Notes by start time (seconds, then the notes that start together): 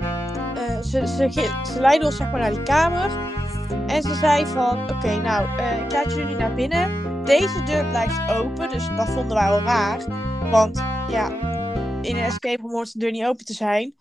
0.01 A#1 F3
0.34 A#3 C4 C#4 F4
0.53 A#3
0.68 A#1
0.84 C#2
1.00 F2 A#3 C#4 F4
1.35 A#1 C4
1.68 A#3 C#4 F4
2.02 A#1 G#3
2.19 C#2 A#3
2.35 G1 G#3 A#3 C#4 F4
2.53 A#3
2.69 F1 G#3
3.02 G#3 C4 F4
3.36 F1
3.53 G#1
3.70 C2 G#3 C4 F4
4.04 F2 G#3
4.37 G#3 C4 F4
4.54 A#3
4.71 G#2 C4
4.88 C2
5.04 F2 G#3 C4 D#4 F4
5.23 F4
5.38 C2 C4
5.70 A#3 C4 E4 G4
5.90 A#3
6.05 E2
6.23 G2
6.39 C2 C4 E4 G4
6.72 F2 G#3
7.04 C4 F4 G#4
7.24 A#3
7.40 G#2 C4
7.56 C2
7.72 F2 C4 D#4 F4 G#4
8.06 C2 E4
8.40 C4 E4 G4
8.59 C4
8.74 E2 E4
8.90 G2
9.07 C2 C4 E4 G4
9.40 F2 G#3
9.73 C4 F4 G#4
9.93 A#3
10.07 G#2 C4
10.24 C2
10.41 F2 C4 D#4 F4 A#4
10.75 C2 C4
11.08 A#3 C4 E4 G4
11.28 A#3
11.42 E2
11.58 G2
11.75 C2 C4 E4 G4
12.09 F2 G#3